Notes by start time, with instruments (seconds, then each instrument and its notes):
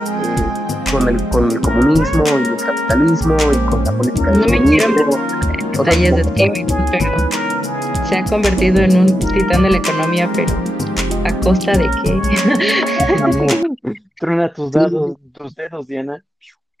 Already playing: analog synth pad F3 G#3 C4 D#5 G5, fm electric piano G#3 F4 D#5 G5
0.06 muted trumpet G#4, shaker
0.24 closed hi-hat, shaker
0.37 sub bass F1, kick, closed hi-hat, shaker
0.55 closed hi-hat
0.69 low conga, shaker
0.86 sub bass F1, clap, closed hi-hat, shaker
0.99 fm electric piano G#3 F4 G4 D#5, closed hi-hat, shaker
1.19 closed hi-hat
1.31 sub bass A#1, shaker
1.50 closed hi-hat, shaker
1.62 sub bass A#1, analog synth pad G#3 A#3 C#4, fm electric piano A#3 C#4 G#4 C#5, muted trumpet A#4, kick, closed hi-hat, shaker
1.82 closed hi-hat
1.94 sub bass F1, muted trumpet C#5, low conga, shaker
2.12 sub bass A#1, closed hi-hat, shaker
2.26 muted trumpet A#4, clap, closed hi-hat, shaker
2.45 closed hi-hat
2.57 muted trumpet A#4, shaker
2.77 closed hi-hat, shaker
2.89 kick, closed hi-hat, shaker
3.08 closed hi-hat
3.20 sub bass A#1, muted trumpet G4, kick, shaker
3.40 clap, closed hi-hat, shaker
3.52 fm electric piano G#3 A#3 C#4 C5, closed hi-hat, shaker
3.72 closed hi-hat, low conga
3.84 sub bass A#2, shaker
4.03 closed hi-hat, shaker
4.14 sub bass D#2, analog synth pad D#3 F#3 A#3 F4, fm electric piano F#3 C#4 D#4 F4, muted trumpet A#4, kick, closed hi-hat, shaker
4.33 closed hi-hat, muted conga
4.47 sub bass A#1, muted trumpet C#5, low conga, shaker
4.65 sub bass D#2, high conga, shaker
4.79 muted trumpet C5, clap, closed hi-hat, muted conga, shaker
4.98 closed hi-hat
5.11 muted trumpet A#4, shaker
5.29 closed hi-hat, shaker
5.42 sub bass D#2, kick, closed hi-hat, muted conga, shaker
5.61 closed hi-hat, high conga
5.74 low conga, shaker
5.91 sub bass D#2, clap, closed hi-hat, muted conga, shaker
6.04 fm electric piano F#3 D#4 F4 C#5, closed hi-hat, shaker
6.23 closed hi-hat, high conga
6.36 sub bass G#2, high conga, shaker
6.55 closed hi-hat, muted conga, low conga, shaker
6.67 sub bass C#2, analog synth pad C#3 E3 G#3 B3, fm electric piano B3 D#4 E4 C#5, muted trumpet G#4, kick, closed hi-hat, shaker
6.87 closed hi-hat
7.00 sub bass G#1, muted trumpet B4, muted conga, low conga, shaker
7.18 sub bass C#2, closed hi-hat, high conga, shaker
7.32 muted trumpet A#4, clap, closed hi-hat, shaker
7.50 closed hi-hat
7.63 muted trumpet G#4, muted conga, shaker
7.82 closed hi-hat, shaker
7.95 kick, closed hi-hat, shaker
8.12 closed hi-hat, muted conga, high conga
8.26 kick, shaker
8.44 sub bass B1, clap, closed hi-hat, shaker
8.57 sub bass G#1, fm electric piano B3 D#4 E4 C#5, closed hi-hat, shaker
8.76 sub bass G#1, closed hi-hat, muted conga, high conga, low conga
8.90 high conga, shaker
9.07 closed hi-hat, low conga, shaker
9.19 sub bass F1, analog synth pad F3 G#3 C4 G4, fm electric piano G#3 D#4 F4 G4, muted trumpet A#4, kick, closed hi-hat, muted conga, shaker
9.40 closed hi-hat
9.52 sub bass C2, muted trumpet D5, low conga, shaker
9.71 sub bass F1, high conga, shaker
9.84 muted trumpet C5, clap, closed hi-hat, muted conga, shaker
10.03 closed hi-hat
10.17 muted trumpet A#4, shaker
10.34 closed hi-hat, muted conga, shaker
10.47 sub bass F1, kick, closed hi-hat, shaker
10.66 closed hi-hat, high conga
10.80 low conga, shaker
10.97 sub bass F1, clap, closed hi-hat, muted conga, shaker
11.10 fm electric piano G#3 F4 G4 D#5, closed hi-hat, shaker
11.28 closed hi-hat, high conga
11.42 sub bass A#1, muted conga, high conga, shaker
11.60 closed hi-hat, low conga, shaker
11.72 sub bass A#1, analog synth pad G#3 A#3 C#4, fm electric piano A#3 C#4 G#4 C#5, muted trumpet A#4, kick, closed hi-hat, shaker
11.93 closed hi-hat
12.05 sub bass F1, muted trumpet C#5, muted conga, low conga, shaker
12.23 sub bass A#1, closed hi-hat, high conga, shaker
12.37 clap, closed hi-hat, shaker
12.55 closed hi-hat, muted conga
12.69 muted trumpet C#5, shaker
12.87 closed hi-hat, shaker
13.00 kick, closed hi-hat, shaker
13.18 closed hi-hat, muted conga, high conga
13.32 kick, shaker
13.50 clap, closed hi-hat, shaker